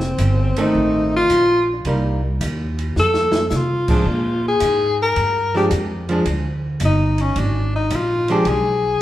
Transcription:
Already playing: F1 C4
0.00 snare
0.18 G1, kick, hi-hat pedal, ride
0.56 D#3 A3 C4 D#4, ride
0.75 A1, kick
1.16 F4
1.30 A#1, kick, hi-hat pedal, ride
1.73 D4
1.85 C2 G3 A#3 D#4, kick, ride
2.40 D#2, kick, hi-hat pedal, ride
2.79 ride
2.96 F2 A4, snare
3.14 snare
3.32 snare
3.50 C3, snare, hi-hat pedal
3.56 F4
3.88 F3 G#3 D4, kick, crash
4.06 A#2
4.48 G#4
4.60 G#2, kick, hi-hat pedal, ride
5.02 A#4
5.16 G2, kick, ride
5.55 F3 G#3 D4 G4
5.71 F2, kick, hi-hat pedal, ride
6.09 F3 G#3 D4, ride
6.25 D2, kick, ride
6.80 G1, kick, hi-hat pedal, ride
6.85 D#4
7.18 C#4, ride
7.36 G#1 D4, kick, ride
7.75 D#4
7.90 A#1, kick, hi-hat pedal, ride
7.95 F4
8.28 F3 G#3 D4 G4, ride
8.45 B1 G#4, kick, ride

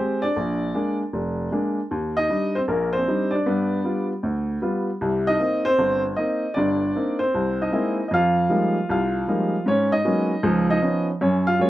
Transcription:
Already playing: G#3 C5
0.00 C4 G4
0.22 D4 D5
0.37 A#1
0.74 G#3 A#3 D4
1.13 F1
1.52 G#3 A#3 D4
1.91 D#2
2.17 D#4 D#5
2.30 G3 D4 D#4
2.55 C4 C5
2.68 A#1 A#4
2.72 A#3
2.93 C5
2.97 C4
3.08 G3 D4 D#4
3.31 D5
3.35 D4
3.46 G2 B3
3.84 G3 B3 F4
4.23 D2
4.62 G3 B3 F4
5.01 C2 C3
5.27 D#4 D#5
5.40 A#3 C4 D#4
5.65 C4 C5
5.79 G1
6.16 A#3 C4 D#4 D#5
6.54 G1 G2 D5
6.58 D4
6.96 A#3 C4 D#4
7.19 C5
7.23 C4
7.34 C2
7.62 D#4 D#5
7.72 G#3 A#3 C4 E4
8.08 F2 D#5
8.14 F4 F5
8.49 F3 G3 G#3 A#3 D#4
8.89 C2 F4 F5
9.28 F3 G3 G#3 A#3 D#4
9.66 G#2 C#4 C#5
9.92 D#4 D#5
10.05 F#3 G#3 A#3 B3 C#4
10.43 C#2 F3
10.70 D#4 D#5
10.82 F3 B3 C#4 D#4
11.21 F#2 C#4 C#5
11.47 F4 F5
11.59 F#3 G#3 A#3 C#4 F4 C#5

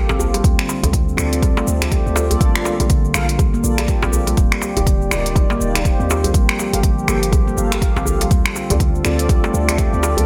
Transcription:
Already playing: F3 A#3 G4 A4 F5
0.09 G1 C4, djembe slap, shaker
0.19 F4, djembe bass, shaker
0.34 G3, closed hi-hat, djembe tone, shaker
0.44 D2 D3 G3 C4 F4, kick, closed hi-hat, shaker
0.59 finger snap, shaker
0.69 djembe slap, shaker
0.83 D2 C4 F4 A4 D5, closed hi-hat, djembe tone, djembe bass, shaker
0.93 D3, kick, closed hi-hat, shaker
1.09 shaker
1.17 D2 C4 F4 A4 D5, finger snap, djembe tone, shaker
1.33 closed hi-hat, shaker
1.42 G3, kick, closed hi-hat, djembe tone, shaker
1.57 A3, djembe slap, shaker
1.67 D2 A3, shaker
1.82 finger snap, closed hi-hat, djembe tone, shaker
1.92 G4, kick, closed hi-hat, shaker
2.06 D2 C4, shaker
2.16 F4, djembe slap, shaker
2.31 G3 A#3 F4 A4 D5, closed hi-hat, djembe bass, shaker
2.41 A#1 G3 A#3, kick, closed hi-hat, shaker
2.56 finger snap, shaker
2.65 djembe slap, shaker
2.80 A#1 A#3 F4 A4 D5, closed hi-hat, djembe tone, shaker
2.90 D3, kick, closed hi-hat, shaker
3.05 shaker
3.14 A#1 A#3 F4 A4 F5, finger snap, djembe tone, shaker
3.29 closed hi-hat, shaker
3.39 G3, kick, closed hi-hat, djembe bass, shaker
3.54 A#3, shaker
3.64 A#1 A#3 F4 A4 D5, shaker
3.78 finger snap, closed hi-hat, djembe tone, shaker
3.88 G4, kick, closed hi-hat, shaker
4.02 A#1 C4, djembe slap, shaker
4.13 F4, djembe bass, shaker
4.27 G3, closed hi-hat, djembe tone, shaker
4.37 D#1 G3 A#3 G4 D5, kick, closed hi-hat, shaker
4.52 finger snap, shaker
4.61 djembe slap, shaker
4.77 D#1 A#3 D#4 G4 D5, closed hi-hat, djembe tone, djembe bass, shaker
4.87 D3, kick, closed hi-hat, shaker
5.02 shaker
5.11 D#1 A#3 D#4 F4 G4 D5, finger snap, djembe tone, shaker
5.26 closed hi-hat, shaker
5.35 G3, kick, closed hi-hat, djembe tone, shaker
5.50 A#3, djembe slap, shaker
5.61 D#1 A#3 D#4 G4 D5, shaker
5.75 finger snap, closed hi-hat, djembe tone, shaker
5.85 A#3 D#4 G4 C5, kick, closed hi-hat, shaker
6.00 D#2 C4, shaker
6.10 F4, djembe slap, shaker
6.24 G3, closed hi-hat, djembe bass, shaker
6.34 G1 F3 G3 G4 A4, kick, closed hi-hat, shaker
6.49 finger snap, shaker
6.59 djembe slap, shaker
6.73 G1 A#3 G4 A4 F5, closed hi-hat, djembe tone, shaker
6.83 D3, kick, closed hi-hat, shaker
6.99 shaker
7.08 G1 A#3 F4 G4 A4 G5, finger snap, djembe tone, shaker
7.23 closed hi-hat, shaker
7.32 G3, kick, closed hi-hat, djembe bass, shaker
7.48 A#3, shaker
7.57 G1 A#3 G4 A4 F5, shaker
7.72 finger snap, closed hi-hat, djembe tone, shaker
7.82 G4, kick, closed hi-hat, shaker
7.96 G1 C4, djembe slap, shaker
8.06 F4, djembe bass, shaker
8.21 G3, closed hi-hat, djembe tone, shaker
8.31 D2 D3 G3 C4 F4, kick, closed hi-hat, shaker
8.46 finger snap, shaker
8.56 djembe slap, shaker
8.70 D2 C4 F4 A4 D5, closed hi-hat, djembe tone, djembe bass, shaker
8.80 D3, kick, closed hi-hat, shaker
8.95 shaker
9.05 D2 C4 F4 A4 D5, finger snap, djembe tone, shaker
9.19 closed hi-hat, shaker
9.29 G3, kick, closed hi-hat, djembe tone, shaker
9.44 A3, djembe slap, shaker
9.54 D2 A3, shaker
9.69 finger snap, closed hi-hat, djembe tone, shaker
9.78 G4, kick, closed hi-hat, shaker
9.93 D2 C4, shaker
10.03 F4, djembe slap, shaker
10.17 G3 A#3 F4 A4 D5, closed hi-hat, djembe bass, shaker

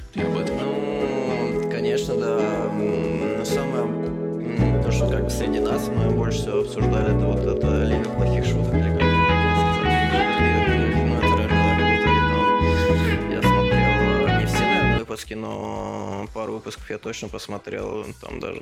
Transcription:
0.16 E3 G#3 B3 D#4 E4 G#4
0.21 B4
0.31 A4 C#5
0.45 B3 D#4 G#4
0.58 B4 D#5
1.00 B3 D#4 G#4 B4
1.27 E3 B3 D#4 G#4
1.55 E4 G#4
2.11 G#4 B4
2.37 E3 G#3 B3 D#4 E4 G#4
2.42 B4
2.53 A4 C#5
2.79 B4 D#5
2.93 G#4 B4
3.21 B3 D#4 G#4 A4 C#5
3.48 E3 B3 G#4
3.76 B4 D#5
4.03 B4 E5
4.57 B1 B2 A3 D4 F#4
4.62 B4
4.73 A4 C#5
4.87 B1
5.00 B4 D5
5.41 A1 A3 D4 F#4 G#4 B4
5.69 B2 A3 D4 F#4
5.97 A1 F#4 A4
6.52 G#4 B4
6.78 B1 B2 A3 D4 F#4
6.83 B4
6.94 A4 C#5
7.07 B1 A3 D4 F#4
7.22 B4 D5
7.36 F#4 B4
7.63 D2 A3 D4 F#4 A4 C#5
7.91 B2 A3 D4 F#4
8.18 B1 B4 D5
8.45 A1 B4 E5
8.73 E2 E3 B3 D#4 G#4
9.00 E2 E3 G#3 B3 D#4 E4 G#4 B4
9.28 E2 E3 B3 D#4 G#4
9.43 B3 D#4 G#4
9.56 E3 B3 D#4 G#4
9.84 D#2 F#4
10.11 E3 G#3 B3 D#4 E4 G#4 B4
10.25 B3 D#4 G#4
10.38 E2 E3 B3 D#4 G#4
10.53 B3 D#4 G#4
10.67 D#2 E3 B3 D#4 F#4 G#4
10.94 D#2 E3 B3 D#4 G#4
11.08 B3 D#4 G#4
11.22 E2 E3 G#3 B3 D#4 E4 G#4 B4
11.50 E2 E3 B3 D#4 G#4
11.64 B3 D#4 G#4
11.78 B3 D#4 G#4
12.06 D#2 B4
12.32 G#3 D#4 E4 B4
12.46 B3 D#4 G#4
12.61 E2 E3 B3 D#4 G#4
12.88 E2 E3 B3 D#4 G#4
13.15 A1 E3 B3 D#4 G#4
13.29 B3 D#4 G#4
13.43 B1 B2 F#3 A3 D4 F#4 B4
13.71 B1 B2 F#3 A3 D4 G#4
13.85 F#3 A3 D4
13.99 B2 F#3 A3 D4
14.27 A1 F#4
14.53 B2 F#3 A3 D4 F#4 G#4 D5
14.67 F#3 A3 D4
14.81 B1 B2 F#3 A3 D4
14.95 A3 D4

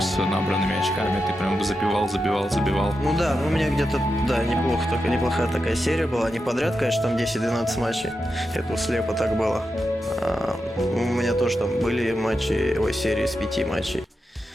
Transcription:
Already playing: C#3 F#3 A3 F#4 A4 C#5
0.00 F#2 C#4 A5
0.25 C#5
0.49 C#4 A5
0.74 C#5
0.99 A4 G#5
1.25 C#5
1.51 A4 G#5
1.75 C#5
2.00 C#4 F#5
2.27 C#5
2.52 C#2 C#3 E3 G#3 E4 G#5
2.79 G#3
3.04 C#4 G#5
3.29 E2 E4
3.53 C#2 A5
3.81 E4
4.06 G#3
4.31 E4 G#5
4.56 E2 B2 E3
4.82 B3
5.07 E2 E4
5.35 G#4
5.60 B4
5.86 G#4
6.12 B3
6.38 G#4
6.62 A2 C#3 A3 E4 G#4
6.66 E5
7.17 E4
7.67 A3 F#5
8.19 E2 E4
8.69 A3 E5
9.22 E4
9.73 A3 C#5
10.25 E4
10.76 F#2 C#3 F#3 B4
11.29 C#4
11.80 F#3 A4
12.32 C#2 C#4
12.84 F#3 C#5
13.35 C#4
13.86 F#3

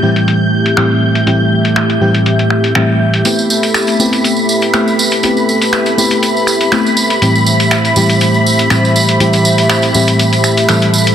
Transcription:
Already playing: A3 G4 E5 G6
0.02 A2 E3 G3 C4 E4 G4
0.16 closed hi-hat
0.28 closed hi-hat
0.66 closed hi-hat
0.77 A2 E3 G3 C4 E4 G4, finger snap, closed hi-hat
1.15 closed hi-hat
1.26 A2 E3 G3 C4 E4 G4, closed hi-hat
1.65 closed hi-hat
1.76 finger snap, closed hi-hat
1.90 closed hi-hat
2.01 A2 E3 G3 C4 E4 G4
2.15 closed hi-hat
2.26 closed hi-hat
2.39 closed hi-hat
2.50 finger snap
2.64 closed hi-hat
2.75 A2 E3 G3 C4 E4 G4, finger snap, closed hi-hat
3.14 closed hi-hat
3.25 A3 B3 C4 E4 G4 A4 B4 B5, closed hi-hat, tambourine
3.39 tambourine
3.50 tambourine
3.63 closed hi-hat, tambourine
3.74 finger snap, closed hi-hat, tambourine
3.81 E5
3.87 closed hi-hat, tambourine
3.99 A3 B3 C4 E4 G4, tambourine
4.13 closed hi-hat, tambourine
4.24 closed hi-hat, tambourine
4.37 tambourine
4.49 tambourine
4.62 closed hi-hat, tambourine
4.74 A3 B3 C4 E4 G4, finger snap, closed hi-hat, tambourine
4.88 tambourine
4.99 tambourine
5.11 closed hi-hat, tambourine
5.23 A3 B3 C4 E4 G4, closed hi-hat, tambourine
5.37 tambourine
5.49 tambourine
5.62 closed hi-hat, tambourine
5.73 finger snap, closed hi-hat, tambourine
5.86 closed hi-hat, tambourine
5.98 A3 B3 C4 E4 G4, tambourine
6.11 closed hi-hat, tambourine
6.23 closed hi-hat, tambourine
6.37 tambourine
6.47 finger snap, tambourine
6.61 closed hi-hat, tambourine
6.72 A3 B3 C4 E4 G4, finger snap, closed hi-hat, tambourine
6.86 tambourine
6.97 tambourine
7.10 closed hi-hat, tambourine
7.22 A2 E3 G3 A3 C4 E4 G4 C5 E5, closed hi-hat, tambourine
7.35 tambourine
7.46 tambourine
7.60 closed hi-hat, tambourine
7.71 finger snap, closed hi-hat, tambourine
7.85 closed hi-hat, tambourine
7.96 A2 E3 G3 C4 E4 G4, tambourine
8.10 closed hi-hat, tambourine
8.21 closed hi-hat, tambourine
8.34 tambourine
8.46 tambourine
8.59 closed hi-hat, tambourine
8.70 A2 E3 G3 C4 E4 G4, finger snap, closed hi-hat, tambourine
8.85 tambourine
8.96 tambourine
9.09 closed hi-hat, tambourine
9.20 A2 E3 G3 C4 E4 G4, closed hi-hat, tambourine
9.33 closed hi-hat, tambourine
9.45 tambourine
9.58 closed hi-hat, tambourine
9.69 finger snap, closed hi-hat, tambourine
9.82 closed hi-hat, tambourine
9.94 A2 E3 G3 C4 E4 G4, tambourine
10.08 closed hi-hat, tambourine
10.19 closed hi-hat, tambourine
10.33 closed hi-hat, tambourine
10.44 finger snap, tambourine
10.57 closed hi-hat, tambourine
10.69 A2 E3 G3 C4 E4 A4, finger snap, closed hi-hat, tambourine
10.82 closed hi-hat, tambourine
10.94 tambourine
11.07 closed hi-hat, tambourine

